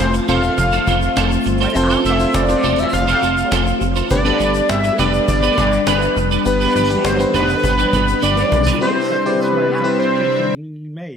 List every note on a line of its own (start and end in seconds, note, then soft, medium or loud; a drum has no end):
0.00 0.20 F1 loud
0.00 4.07 A3 medium
0.00 0.28 C4 medium
0.00 4.06 C4 medium
0.00 0.29 F4 medium
0.00 4.07 F4 medium
0.00 0.29 A4 medium
0.00 0.12 C5 loud
0.00 0.29 C5 medium
0.14 muted clean electric guitar stroke medium
0.14 shaker medium
0.28 0.50 E1 medium
0.28 1.03 C4 medium
0.28 0.43 C4 medium
0.28 1.03 F4 medium
0.28 0.43 F4 medium
0.28 0.42 A4 medium
0.28 1.04 A4 medium
0.28 1.04 C5 medium
0.28 0.42 C5 medium
0.28 1.42 F5 loud
0.28 cajon bass medium
0.28 shaker soft
0.43 muted clean electric guitar stroke soft
0.43 shaker soft
0.58 0.79 F1 loud
0.58 muted clean electric guitar stroke soft
0.58 cajon bass medium
0.58 shaker medium
0.72 0.86 C4 medium
0.72 0.86 F4 medium
0.72 0.87 A4 medium
0.72 0.87 C5 medium
0.72 shaker soft
0.87 1.09 F1 medium
0.87 0.98 C4 medium
0.87 0.99 F4 medium
0.87 0.99 A4 medium
0.87 0.99 C5 medium
0.87 cajon bass medium
0.87 shaker medium
1.02 muted clean electric guitar stroke soft
1.02 shaker medium
1.16 1.38 F1 loud
1.16 1.31 C4 medium
1.16 1.31 F4 medium
1.16 1.31 A4 medium
1.16 1.30 C5 medium
1.16 cajon slap loud
1.16 shaker medium
1.32 muted clean electric guitar stroke soft
1.32 shaker soft
1.46 1.67 G1 medium
1.46 muted clean electric guitar stroke soft
1.46 shaker soft
1.61 1.72 C4 medium
1.61 1.72 F4 medium
1.61 1.72 A4 medium
1.61 1.72 C5 medium
1.61 shaker soft
1.75 1.97 F1 loud
1.75 2.03 C4 medium
1.75 2.03 F4 medium
1.75 2.04 A4 medium
1.75 2.04 C5 loud
1.75 muted clean electric guitar stroke soft
1.75 shaker medium
1.90 2.04 C4 medium
1.90 2.04 F4 medium
1.90 2.05 A4 medium
1.90 2.04 C5 medium
1.90 shaker soft
2.05 2.26 F1 loud
2.05 2.16 C4 medium
2.05 2.16 F4 medium
2.05 2.16 A4 medium
2.05 2.17 C5 medium
2.05 2.36 E5 medium
2.05 cajon slap soft
2.05 shaker medium
2.19 2.38 C4 medium
2.19 2.38 F4 medium
2.19 2.39 A4 medium
2.19 2.39 C5 medium
2.19 muted clean electric guitar stroke soft
2.19 shaker soft
2.34 2.56 F1 loud
2.34 2.81 D5 loud
2.34 muted clean electric guitar stroke soft
2.34 cajon slap loud
2.34 shaker medium
2.49 3.24 C4 medium
2.49 3.24 F4 medium
2.49 3.24 A4 medium
2.49 3.25 C5 medium
2.49 muted clean electric guitar stroke medium
2.49 shaker medium
2.63 2.85 E1 loud
2.63 2.78 C4 medium
2.63 2.78 F4 medium
2.63 2.77 A4 medium
2.63 2.77 C5 medium
2.63 cajon bass medium
2.63 shaker soft
2.78 2.93 E5 loud
2.78 muted clean electric guitar stroke soft
2.78 shaker soft
2.93 3.14 F1 loud
2.93 3.77 F5 loud
2.93 muted clean electric guitar stroke soft
2.93 cajon bass medium
2.93 shaker medium
3.08 3.21 C4 medium
3.08 3.21 F4 medium
3.08 3.22 A4 medium
3.08 3.22 C5 medium
3.08 shaker medium
3.22 3.44 F1 medium
3.22 3.34 C4 medium
3.22 3.34 F4 medium
3.22 3.34 A4 medium
3.22 3.34 C5 medium
3.22 shaker soft
3.37 muted clean electric guitar stroke soft
3.37 shaker medium
3.51 3.73 F1 loud
3.51 3.66 C4 medium
3.51 3.66 F4 medium
3.51 3.65 A4 medium
3.51 3.65 C5 medium
3.51 cajon slap loud
3.51 shaker medium
3.66 muted clean electric guitar stroke soft
3.66 shaker soft
3.81 4.02 F1 medium
3.81 muted clean electric guitar stroke soft
3.81 shaker soft
3.96 4.08 C4 medium
3.96 4.07 F4 medium
3.96 4.07 A4 medium
3.96 4.07 C5 medium
3.96 shaker soft
4.10 4.32 G1 loud
4.10 8.77 G3 medium
4.10 4.20 B3 medium
4.10 8.77 B3 medium
4.10 8.77 D4 medium
4.10 4.20 D4 medium
4.10 4.20 G4 medium
4.10 4.20 B4 medium
4.10 4.71 D5 loud
4.10 muted clean electric guitar stroke soft
4.10 cajon bass loud
4.10 shaker medium
4.25 4.72 B3 medium
4.25 4.38 B3 medium
4.25 4.72 D4 medium
4.25 4.39 D4 medium
4.25 4.39 G4 medium
4.25 4.72 G4 medium
4.25 4.73 A4 medium
4.25 4.39 B4 medium
4.25 shaker soft
4.40 4.61 G1 loud
4.40 4.51 B3 medium
4.40 4.51 D4 medium
4.40 4.52 G4 medium
4.40 4.52 B4 medium
4.40 cajon slap soft
4.40 shaker medium
4.54 muted clean electric guitar stroke soft
4.54 shaker soft
4.69 4.91 G1 loud
4.69 5.01 E5 loud
4.69 muted clean electric guitar stroke soft
4.69 cajon slap loud
4.69 shaker medium
4.84 muted clean electric guitar stroke medium
4.84 shaker medium
4.98 5.20 F1 medium
4.98 5.74 B3 medium
4.98 5.13 B3 medium
4.98 5.74 D4 medium
4.98 5.13 D4 medium
4.98 5.74 G4 medium
4.98 5.13 G4 medium
4.98 5.74 B4 medium
4.98 5.12 B4 medium
4.98 5.28 D5 loud
4.98 cajon bass loud
4.98 shaker soft
5.13 muted clean electric guitar stroke soft
5.13 shaker soft
5.28 5.50 G1 loud
5.28 5.83 D5 loud
5.28 muted clean electric guitar stroke soft
5.28 cajon bass medium
5.28 shaker medium
5.43 5.56 B3 medium
5.43 5.57 D4 medium
5.43 5.57 G4 medium
5.43 5.57 B4 medium
5.43 shaker soft
5.57 5.79 G1 loud
5.57 5.69 B3 medium
5.57 5.69 D4 medium
5.57 5.69 G4 medium
5.57 5.69 B4 medium
5.57 cajon bass loud
5.57 shaker medium
5.72 muted clean electric guitar stroke soft
5.72 shaker medium
5.87 6.08 G1 loud
5.87 6.01 B3 medium
5.87 6.01 D4 medium
5.87 6.01 G4 medium
5.87 6.28 B4 medium
5.87 6.01 B4 medium
5.87 cajon slap loud
5.87 shaker medium
6.02 muted clean electric guitar stroke medium
6.02 shaker soft
6.17 6.38 F1 loud
6.17 muted clean electric guitar stroke soft
6.17 shaker soft
6.31 6.43 B3 medium
6.31 6.43 D4 medium
6.31 6.43 G4 medium
6.31 6.42 B4 medium
6.31 shaker soft
6.45 6.67 G1 loud
6.45 6.74 B3 medium
6.45 6.74 D4 medium
6.45 6.74 G4 medium
6.45 6.74 B4 medium
6.45 muted clean electric guitar stroke soft
6.45 cajon slap soft
6.45 shaker medium
6.60 6.74 B3 medium
6.60 6.74 D4 medium
6.60 6.75 G4 medium
6.60 6.75 B4 medium
6.60 shaker soft
6.75 6.97 G1 loud
6.75 6.86 B3 medium
6.75 6.87 D4 medium
6.75 6.87 G4 medium
6.75 6.89 B4 medium
6.75 6.87 B4 medium
6.75 cajon slap soft
6.75 shaker medium
6.89 7.08 B3 medium
6.89 7.09 D4 medium
6.89 7.09 G4 medium
6.89 7.09 B4 medium
6.89 muted clean electric guitar stroke medium
6.89 shaker soft
7.05 7.26 G1 loud
7.05 7.33 C5 medium
7.05 muted clean electric guitar stroke soft
7.05 cajon slap loud
7.05 shaker medium
7.19 7.94 B3 medium
7.19 7.94 D4 medium
7.19 7.95 G4 medium
7.19 7.95 B4 medium
7.19 muted clean electric guitar stroke soft
7.19 shaker medium
7.34 7.55 F1 medium
7.34 7.48 B3 medium
7.34 7.48 D4 medium
7.34 7.48 G4 medium
7.34 7.47 B4 medium
7.34 8.19 B4 medium
7.34 cajon bass loud
7.34 shaker soft
7.49 muted clean electric guitar stroke soft
7.49 shaker soft
7.63 7.85 G1 loud
7.63 muted clean electric guitar stroke soft
7.63 cajon bass medium
7.63 shaker medium
7.78 7.92 B3 medium
7.78 7.92 D4 medium
7.78 7.92 G4 medium
7.78 7.92 B4 medium
7.78 shaker medium
7.93 8.14 G1 loud
7.93 8.04 B3 medium
7.93 8.04 D4 medium
7.93 8.04 G4 medium
7.93 8.05 B4 medium
7.93 cajon bass medium
7.93 shaker medium
8.07 muted clean electric guitar stroke soft
8.07 shaker medium
8.22 8.44 G1 loud
8.22 8.36 B3 medium
8.22 8.37 D4 medium
8.22 8.36 G4 medium
8.22 8.36 B4 medium
8.22 8.77 D5 loud
8.22 cajon slap medium
8.22 shaker medium
8.37 muted clean electric guitar stroke soft
8.37 cajon slap medium
8.37 shaker soft
8.52 8.73 B1 loud
8.52 muted clean electric guitar stroke soft
8.52 cajon bass loud
8.52 shaker soft
8.67 8.78 B3 medium
8.67 8.78 D4 medium
8.67 8.78 G4 medium
8.67 8.78 B4 medium
8.67 cajon bass medium
8.67 shaker soft
8.81 10.55 C3 medium
8.81 10.55 G3 medium
8.81 9.09 C4 medium
8.81 10.55 C4 medium
8.81 10.55 D4 medium
8.81 9.09 E4 medium
8.81 9.10 G4 medium
8.81 9.10 B4 medium
8.81 9.42 C5 loud
8.81 9.10 C5 medium
8.81 10.55 E5 medium
9.25 9.63 C4 medium
9.25 9.63 E4 medium
9.25 9.63 G4 medium
9.25 9.63 B4 medium
9.25 9.63 D5 medium
9.40 9.99 B4 loud
9.84 10.55 C4 medium
9.84 10.55 E4 medium
9.84 10.55 G4 medium
9.84 10.55 C5 medium
9.84 10.55 B5 medium
9.99 10.55 C5 medium